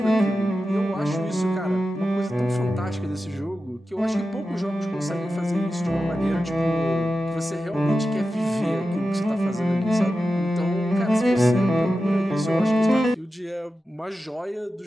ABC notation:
X:1
M:3/4
L:1/16
Q:1/4=96
K:G
V:1 name="Cello" clef=bass
A, G,2 F, G,2 D, E, F,2 F,2 | G,2 B,,2 G,,4 z4 | [K:Flyd] A, G,2 F, G,2 D, E, F,2 G, F, | [C,,E,]2 G, F, E,6- E, z |
D, A,2 G, A,2 E, F, G,2 A, G, | F,2 A, G, F,4- F, G, A, B, | [K:G] B,, G, E, F, G,2 D, E, A,2 C B, |]